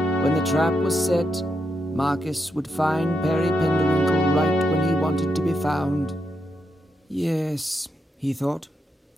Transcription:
0.00 2.28 F#2 medium
0.00 2.25 F#3 medium
0.00 2.24 A3 medium
0.00 2.23 C#4 medium
0.00 1.47 F#4 medium
2.69 6.15 F#2 medium
2.69 6.14 F#3 medium
2.69 6.13 A3 medium
2.69 6.14 C#4 medium
2.69 6.14 F#4 medium

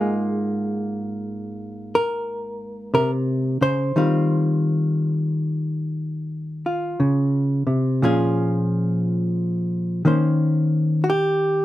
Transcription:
0.00 3.90 G#2 medium
0.00 3.91 G#3 medium
0.00 3.95 A#3 soft
0.00 3.92 F4 medium
0.00 1.94 G#4 medium
1.95 2.93 A#4 loud
2.94 3.60 C3 medium
2.94 3.11 A#4 medium
3.61 3.95 C#3 medium
3.61 7.68 C5 loud
3.96 6.99 D#3 medium
3.96 7.99 G3 medium
3.96 7.99 C4 medium
3.96 6.66 F4 medium
6.66 8.04 F4 soft
7.00 7.66 C#3 medium
7.67 8.02 C3 medium
8.02 10.01 A#2 medium
8.02 10.05 F3 medium
8.02 10.02 C#4 medium
8.02 10.08 F4 medium
8.02 10.02 G#4 medium
10.05 11.64 D#3 medium
10.05 11.64 A#3 soft
10.05 11.64 C#4 soft
10.05 11.09 C5 soft
11.04 11.08 F#4 medium
11.10 11.64 G4 medium

